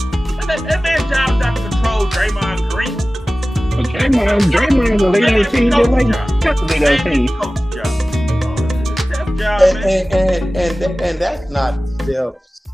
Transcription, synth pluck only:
0.13 E3 B3 D#4 G#4
0.57 E3 B3 D#4 G#4
0.98 E3 A3 C#4 F#4
1.27 E3 A3 C#4 F#4
1.71 E3 A3 C#4 F#4
2.41 E3 A3 C#4 A4
2.86 E3 A3 C#4 G#4
3.27 F#3 B3 D#4 A4
3.56 F#3 B3 D#4 A4
4.00 F#3 B3 D#4 A4
4.70 E3 B3 D#4 G#4
5.14 E3 B3 D#4 G#4
5.55 E3 A3 C#4 F#4
5.84 E3 A3 C#4 F#4
6.28 E3 A3 C#4 F#4
6.98 E3 A3 C#4 G#4
7.43 E3 A3 C#4 G#4
7.84 D#3 A3 B3 F#4
8.13 D#3 A3 B3 F#4
8.57 D#3 A3 B3 F#4
9.27 E3 B3 D#4 G#4
9.71 E3 B3 D#4 G#4
10.13 E3 A3 C#4 F#4
10.41 E3 A3 C#4 F#4
10.85 E3 A3 C#4 F#4
11.55 E3 A3 C#4 G#4
12.00 E3 A3 C#4 G#4

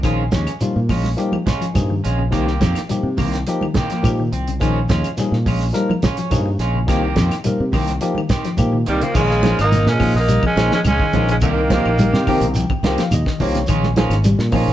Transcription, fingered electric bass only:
0.04 A#1
0.33 D#2
0.61 muted fingered electric bass stroke
0.76 A#2
0.89 A#1
1.75 G2
2.06 A#1
2.32 C2
2.61 F2
2.90 muted fingered electric bass stroke
3.03 C3
3.18 C2
4.04 A#2
4.32 C2
4.61 A#1
4.89 D#2
5.18 muted fingered electric bass stroke
5.32 A#2
5.46 A#1
6.32 G2
6.59 A#1
6.88 C2
7.16 F2
7.45 muted fingered electric bass stroke
7.60 C3
7.73 C2
8.58 A#2
8.88 C2
9.15 A#1
9.59 G#1
9.86 A#2
10.14 A#1
10.56 A#1
10.85 C#2
11.14 A#1
11.42 C2
11.86 A#1
12.13 C3
12.41 C2
12.83 C2
13.11 D#2
13.41 C2
13.68 A#1
14.10 G#1
14.39 A#2
14.68 A#1

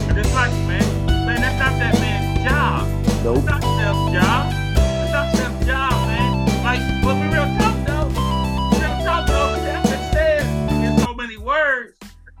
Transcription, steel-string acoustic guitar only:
Already playing: E3 A3 C#4 E4
0.23 G2 D3 E3 G3 B3 E4
0.52 E3 G3 B3 E4
0.79 E3 G3 B3 E4
1.09 E3 G3 B3 E4
1.35 G2 D3 E3 G3 B3 E4
1.92 E3 G3 B3 E4
2.19 E3 G3 B3 E4
2.48 G2 D3 E3 G3 B3 E4
2.77 E3 G3 B3 E4
3.04 E3 G3 B3 E4
3.61 G2 D3 E3 G3 B3 E4
4.20 E3 G3 B3 E4
4.47 E3 G3 B3 E4
4.75 C3 E3 G3 E4 G4
5.03 G3 E4 G4
5.32 E3 G3 E4 G4
5.60 G3 E4 G4
5.90 C3 E3 G3 E4 G4
6.47 E3 G3 E4 G4
6.74 G3 E4 G4
7.02 C3 E3 G3 E4 G4
7.31 G3 E4 G4
7.60 E3 G3 E4 G4
7.88 G3 E4 G4
8.15 C3 E3 G3 E4 G4
8.70 E3 G3 E4 G4
8.99 G3 E4 G4
9.27 D3 A3 E4 F#4
9.56 A3 E4 F#4
9.84 D3 A3 E4 F#4
10.39 D3 A3 E4 F#4
10.97 D3 A3 E4 F#4

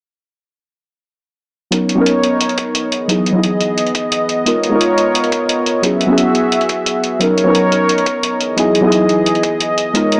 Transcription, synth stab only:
1.71 F#3 B3 C#4 D#4 A#4
1.95 F#3 B3 C#4
2.00 D#4 A#4
3.08 F#3 B3 D#4 E4 G#4
3.32 F#3 B3 D#4
3.37 E4 G#4
4.45 G#3 B3 D#4 F4 A#4
4.69 G#3 B3 D#4
4.74 F4 A#4
5.82 F#3 B3 C#4 E4 G#4
6.06 F#3 B3 C#4
6.11 E4 G#4
7.19 F#3 B3 C#4 D#4 A#4
7.44 F#3 B3 C#4
7.48 D#4 A#4
8.56 F#3 B3 D#4 E4 G#4
8.81 F#3 B3 D#4
8.85 E4 G#4
9.93 G#3 B3 D#4 F4 A#4

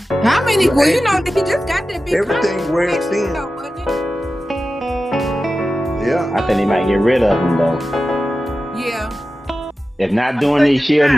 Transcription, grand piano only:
0.10 F#1 F#2 C#4 F#4 A4 C#5
0.42 C#4 F#4 A4 B4
1.35 C#4 F#4 A4 E5
2.29 C#2 C#3 C#4 E4 G#4 B4
2.92 C#4 E4 G#4 B4
3.87 C#4 E4 G#4 B4
5.11 F#1 F#2 A3 C#4 F#4 A4
5.58 A3 C#4 F#4 A4
6.68 A3 C#4 F#4 A4
7.31 C#2 C#3 B3 C#4 E4 G#4
7.93 B3 C#4 E4 G#4
8.09 B3 C#4 E4 G#4

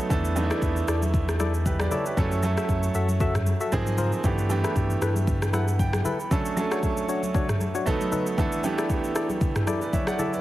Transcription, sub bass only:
0.10 E2
0.62 E2
0.88 E2
2.17 F#2
2.69 F#2
2.95 F#2
3.72 G#2
4.24 G2
4.76 G2
5.02 G2

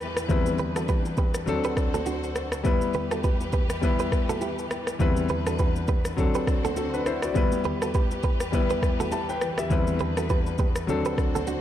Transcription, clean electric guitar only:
0.59 G4 B4
0.76 F#4 A4
0.89 G4 B4
1.18 G4 B4
1.65 G4 B4
1.94 F#4 A4
2.07 D4 F#4
2.95 G4 B4
3.12 F#4 A4
3.24 G4 B4
3.53 G4 B4
4.00 G4 B4
4.29 F#4 A4
4.42 E4 G4
5.30 G4 B4
5.47 F#4 A4
5.59 G4 B4
5.89 G4 B4
6.35 G4 B4
6.65 F#4 A4
6.77 D4 F#4
7.65 G4 B4
7.82 F#4 A4
7.95 G4 B4
8.24 G4 B4
8.71 G4 B4
9.00 F#4 A4
9.12 E4 G4
10.01 G4 B4
10.18 F#4 A4
10.30 G4 B4
10.59 G4 B4
11.06 G4 B4
11.35 F#4 A4
11.48 D4 F#4

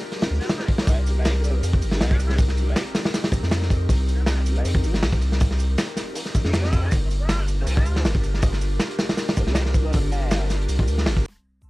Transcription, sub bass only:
0.31 D2
0.87 C2
1.63 F2
1.82 G1
2.01 C2
3.32 A#1
3.42 F2
3.89 C2
4.65 F2
4.83 G1
5.02 C2
6.35 A#1
6.45 F2
6.92 G1
7.66 C2
7.85 D2
8.04 G1
9.37 F1
9.47 C2
9.94 G1
10.69 C2
10.87 D2
11.06 G1

